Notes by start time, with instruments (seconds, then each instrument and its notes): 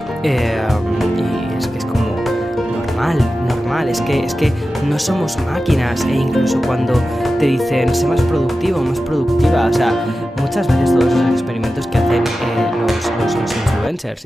Already playing: nylon-string guitar D#3 A#3
0.06 nylon-string guitar D#3 G3 A#3 D#4 G4 A#4, cajon slap
0.23 nylon-string guitar A#2
0.38 nylon-string guitar C4, muted nylon-string guitar stroke, cajon bass, cajon slap
0.45 nylon-string guitar D#4
0.54 nylon-string guitar A#3 D#4 G4, cajon slap
0.69 nylon-string guitar F2 F3 A3 C4 F4, muted nylon-string guitar stroke, cajon bass
0.85 nylon-string guitar F3 A3 C4 F4
0.91 nylon-string guitar C3 F3 A3 C4 F4 G4
0.95 nylon-string guitar C3 F3 A3 C4 F4
1.00 nylon-string guitar F2 C3 F3 A3 C4 F4 A4, cajon slap
1.16 nylon-string guitar F3 C4
1.25 nylon-string guitar G4
1.31 nylon-string guitar F2 C3 F3 A3 C4 F4, cajon slap
1.47 nylon-string guitar C3 C4
1.62 nylon-string guitar G2, muted nylon-string guitar stroke, cajon slap
1.78 nylon-string guitar A2 F3 A3 C4 F4
1.93 nylon-string guitar A#2 F3 A#3 D4 F4 A4, cajon bass
2.17 nylon-string guitar A#4
2.25 nylon-string guitar A#3 D4 F4 C5, cajon slap
2.40 nylon-string guitar A#3 F4
2.56 nylon-string guitar F3 D4 F4 A#4, muted nylon-string guitar stroke, cajon slap
2.63 nylon-string guitar F3 A#3 D4 F4
2.67 nylon-string guitar F2 F3 A#3 D4 F4
2.72 nylon-string guitar A#2 F3 A#3 D4 F4
2.87 nylon-string guitar F3 A#3 D4 F4 A4, cajon bass, cajon slap
3.03 nylon-string guitar A#3 D4 F4
3.12 nylon-string guitar G4
3.18 nylon-string guitar A#2 F3 A#3 D4 F4, cajon bass
3.50 nylon-string guitar A#3 D4 F4, cajon slap
3.65 nylon-string guitar F3 F4
3.80 nylon-string guitar A#3, muted nylon-string guitar stroke
3.87 nylon-string guitar F3 A#3 D4 F4
3.91 nylon-string guitar F3 A#3 D4 F4
3.96 nylon-string guitar F2 A#2 F3 A#3 D4 F4
4.12 nylon-string guitar C3 F3 A#3 D4 F4, cajon slap
4.28 nylon-string guitar D3 A#3 D4 F4 G4
4.43 nylon-string guitar D#3 D#4, muted nylon-string guitar stroke, cajon bass
4.59 nylon-string guitar A4, cajon slap
4.65 nylon-string guitar G3 A#3 D#4 G4
4.70 nylon-string guitar G3 A#3 D#4 G4
4.74 nylon-string guitar D#3 G3 A#3 D#4 G4 A#4, cajon slap
4.89 nylon-string guitar A#3 D#4 G4 C5
5.05 nylon-string guitar D#3 G3 A#3 D#4 G4 D5
5.21 nylon-string guitar A#2 A#3 D#4 G4
5.35 nylon-string guitar D3, muted nylon-string guitar stroke, cajon bass, cajon slap
5.53 nylon-string guitar D#3 C5, cajon slap
5.68 nylon-string guitar F2 A3 C4 D5, muted nylon-string guitar stroke, cajon bass
5.85 nylon-string guitar C3 F3 A3 C4 F4 C5
5.90 nylon-string guitar C3 F3 A3 C4 F4
5.95 nylon-string guitar C3 F3 A3 C4 F4
5.99 nylon-string guitar F2 C3 F3 A3 C4 F4 D5, cajon slap
6.15 nylon-string guitar F3 A3 C4 F4
6.30 nylon-string guitar F2 C3 F3 A3 C4 F4, cajon slap
6.34 nylon-string guitar C5
6.47 nylon-string guitar F2 F3 A3 C4 F4 A#4
6.63 nylon-string guitar G2 F4, muted nylon-string guitar stroke, cajon slap
6.78 nylon-string guitar A2
6.87 nylon-string guitar D#4
6.93 nylon-string guitar A#2 F3 A#3 D4 F4, cajon bass
7.09 nylon-string guitar A#3 D4 F4, cajon slap
7.20 nylon-string guitar F4
7.25 nylon-string guitar F3 A#3 D4 F4 G4, cajon slap
7.41 nylon-string guitar A#3 A4
7.57 nylon-string guitar A#4, muted nylon-string guitar stroke, cajon slap
7.71 nylon-string guitar F2 A#3 D4 F4
7.82 nylon-string guitar A4
7.88 nylon-string guitar G4, cajon bass, cajon slap
8.03 nylon-string guitar A#3 D4 F4
8.11 nylon-string guitar A4
8.18 nylon-string guitar A#2 F3 A#3 D4 F4 A#4, cajon bass
8.34 nylon-string guitar A#3 D4 F4
8.49 nylon-string guitar F3 A#3 D4 F4, cajon slap
8.65 nylon-string guitar A#3, cajon slap
8.76 cajon slap
8.81 muted nylon-string guitar stroke
8.86 cajon slap
8.96 nylon-string guitar F2 A#3 D4 F4, cajon slap
9.27 nylon-string guitar A#3 D4 F4, cajon bass
9.39 nylon-string guitar A#2, cajon bass
9.43 nylon-string guitar A#2 F3 A#3 D4 F4, cajon bass
9.59 nylon-string guitar A#3 D4 F4
9.74 nylon-string guitar A#3 D4 F4, muted nylon-string guitar stroke, cajon slap
9.80 nylon-string guitar F3 A#3 D4 F4
9.84 nylon-string guitar F3 A#3 D4 F4
9.89 nylon-string guitar A#2 F3 A#3 D4 F4
10.05 nylon-string guitar A#2 F3 A#3 D4 F4, muted nylon-string guitar stroke
10.21 nylon-string guitar A#3 D4 F4
10.37 nylon-string guitar F3 A#3 D4 F4, muted nylon-string guitar stroke, cajon slap
10.53 nylon-string guitar A#3 D4 F4
10.68 nylon-string guitar F2 C3 F3 G3 C4 F4 G4, cajon bass
10.84 nylon-string guitar G3 C4 F4
10.99 nylon-string guitar C3 F3 C4 F4 G4, muted nylon-string guitar stroke, cajon slap
11.05 nylon-string guitar C3 F3 C4 F4 G4
11.10 nylon-string guitar C3 F3 C4 F4 G4
11.14 nylon-string guitar F2 C3 F3 G3 C4 F4 G4
11.31 nylon-string guitar F3 G3 C4 F4, muted nylon-string guitar stroke
11.46 nylon-string guitar G3 C4 F4
11.62 nylon-string guitar F3 C4 F4 G4, muted nylon-string guitar stroke, cajon slap
11.79 nylon-string guitar G3 C4 F4
11.93 nylon-string guitar A#2 F3 A#3 D4 F4, cajon bass
12.09 nylon-string guitar A#3 D4 F4
12.25 nylon-string guitar F3 A#3 D4 F4, muted nylon-string guitar stroke, cajon slap, clap
12.39 nylon-string guitar A#3 D4 F4, clap
12.55 nylon-string guitar A#2 F3 A#3 D4 F4, muted nylon-string guitar stroke
12.72 nylon-string guitar A#3 D4 F4, clap
12.88 nylon-string guitar A#3 D4 F4, muted nylon-string guitar stroke, cajon bass, cajon slap, clap
13.04 nylon-string guitar A#3 D4 F4, clap
13.19 nylon-string guitar D#3 G3 A#3 D#4 G4, cajon slap
13.34 nylon-string guitar A#3 D#4 G4, cajon slap, clap
13.50 nylon-string guitar G3 A#3 D#4 G4, muted nylon-string guitar stroke, cajon slap, clap
13.66 nylon-string guitar A#3 D#4 G4, cajon bass, clap
13.82 nylon-string guitar D#3 A#3 D#4 G4, muted nylon-string guitar stroke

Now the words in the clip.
eh, y es que es como normal, normal. Es que, es que no somos máquinas. E incluso cuando te dicen, sé más productivo, más productiva. O sea, muchas veces todos esos experimentos que hacen eh, los, los, influencers.